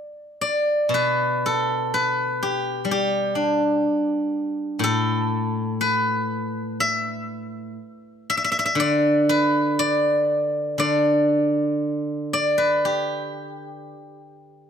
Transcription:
Already playing: D5
0.41 D5
0.89 B2
0.94 B4
1.46 A4
1.94 B4
2.43 G4
2.85 G3
2.91 G4
3.35 D4
4.79 A2
4.84 A4
5.81 B4
6.80 E5
8.30 E5
8.37 E5
8.44 E5
8.52 E5
8.59 E5
8.66 E5
8.75 D3
8.80 D5
9.29 B4
9.79 D5
10.78 D3 D5
12.33 D5
12.58 B4
12.85 G4

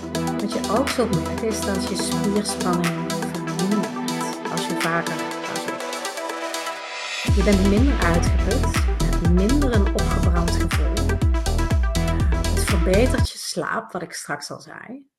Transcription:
Already playing: E2 E3 G3 B3 G4 A4 B4 E5, riser
0.00 E4 B5
0.15 E3 B3 E4, cross-stick, closed hi-hat, open hi-hat
0.27 G4, closed hi-hat
0.40 E4, kick, closed hi-hat
0.52 E4, snare
0.64 G4, snare, closed hi-hat, open hi-hat
0.76 E4, cross-stick, closed hi-hat
0.88 E4, kick, snare, clap, closed hi-hat
1.01 G4
1.13 E4, closed hi-hat, open hi-hat, low conga
1.26 E4, snare, closed hi-hat
1.38 G4, kick, cross-stick, closed hi-hat
1.50 E4, snare
1.62 E4, closed hi-hat, open hi-hat
1.75 G4, closed hi-hat
1.87 E4, kick, snare, closed hi-hat
1.99 E4, cross-stick
2.12 E3 B3 E4 G4, open hi-hat
2.24 E4, closed hi-hat
2.36 E4, kick, closed hi-hat
2.49 G4, snare
2.60 E4, cross-stick, closed hi-hat, open hi-hat
2.73 E4, closed hi-hat
2.85 G4, kick, snare, clap, closed hi-hat
2.98 E4
3.10 E4, closed hi-hat, open hi-hat
3.22 G4, cross-stick, closed hi-hat
3.35 E4 A4, kick, closed hi-hat
3.47 E4, snare
3.59 G4 D5, closed hi-hat, open hi-hat
3.71 E4, snare, closed hi-hat
3.83 E4, kick, cross-stick, snare, closed hi-hat
3.96 G4
4.08 E3 B3 E4, closed hi-hat, open hi-hat
4.21 E4, closed hi-hat
4.33 E4, kick, closed hi-hat
4.45 E4, cross-stick, snare
4.57 G4, snare, closed hi-hat, open hi-hat
4.70 E4, closed hi-hat
4.82 E4, kick, snare, clap, closed hi-hat
4.95 G4
5.07 E3 B3 E4, cross-stick, closed hi-hat, open hi-hat, low conga
5.18 E4, snare, closed hi-hat
5.31 E3 B3 E4, kick, closed hi-hat
5.44 E4, snare
5.55 G4, closed hi-hat, open hi-hat
5.68 E4, cross-stick, closed hi-hat
5.80 E3 B3 E4, kick, snare, closed hi-hat
5.93 E4, open hi-hat
6.04 G4, open hi-hat
6.17 E4, closed hi-hat
6.29 E3 B3 E4, kick, cross-stick, closed hi-hat, reverse cymbal
6.42 E4, snare
6.54 E3 B3 E4, closed hi-hat, open hi-hat
6.66 E4, closed hi-hat
7.28 E4, kick, closed hi-hat, crash, downlifter
7.40 G4, cross-stick, snare
7.50 E1 E4 E5, closed hi-hat, open hi-hat
7.65 E4, snare, closed hi-hat
7.77 G4, kick, snare, closed hi-hat
7.90 E4
8.02 E1 E3 B3 E4, cross-stick, closed hi-hat, open hi-hat
8.14 E1 G4, closed hi-hat
8.26 E4, kick, closed hi-hat
8.39 E1 E4, snare
8.51 E1 G4, snare, closed hi-hat, open hi-hat
8.63 E4, cross-stick, closed hi-hat
8.75 E4, kick, snare, clap, closed hi-hat
8.88 G4
9.00 E1 E4, closed hi-hat, open hi-hat, low conga
9.12 E4, snare, closed hi-hat
9.25 G4, kick, cross-stick, closed hi-hat
9.37 E4, snare
9.49 E1 E4, closed hi-hat, open hi-hat
9.62 G4, closed hi-hat
9.73 E4, kick, snare, closed hi-hat
9.86 E4, cross-stick
9.99 D1 E3 B3 E4 G4, open hi-hat
10.11 D1 E4, closed hi-hat
10.23 E4, kick, closed hi-hat
10.35 E1 G4, snare
10.48 E1 E4, cross-stick, closed hi-hat, open hi-hat
10.60 E4, closed hi-hat
10.72 G4, kick, snare, clap, closed hi-hat
10.85 E4
10.97 E1 E4, closed hi-hat, open hi-hat
11.09 G4, cross-stick, closed hi-hat
11.22 E4, kick, closed hi-hat
11.34 E4, snare
11.46 E1 G4, closed hi-hat, open hi-hat
11.58 E4, snare, closed hi-hat
11.70 E4, kick, cross-stick, snare, closed hi-hat
11.83 G4
11.95 E1 E3 B3 E4, closed hi-hat, open hi-hat
12.08 E1 E4, closed hi-hat
12.20 G4, kick, closed hi-hat
12.32 E1 E4, cross-stick, snare
12.44 E1 E4, snare, closed hi-hat, open hi-hat
12.57 G4, closed hi-hat
12.69 E4, kick, snare, clap, closed hi-hat
12.81 E4
12.94 E1 G4, cross-stick, closed hi-hat, open hi-hat, low conga
13.06 E4, snare, closed hi-hat
13.18 E4, kick, closed hi-hat

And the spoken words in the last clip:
Wat je ook zult merken is dat je spierspanning vermindert als je vaker pauzeert. Je bent minder uitgeput, hebt minder een opgebrand gevoel Um, het verbetert je slaap, wat ik straks al zei.